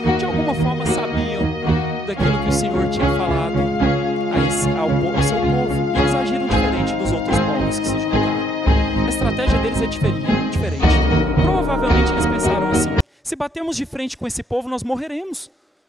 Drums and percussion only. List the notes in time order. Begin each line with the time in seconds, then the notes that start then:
2.20 taiko
6.51 taiko
8.67 taiko
9.48 taiko
10.02 taiko mid
10.29 taiko high
10.55 taiko low
10.83 taiko, tam-tam
11.37 taiko mid
11.90 taiko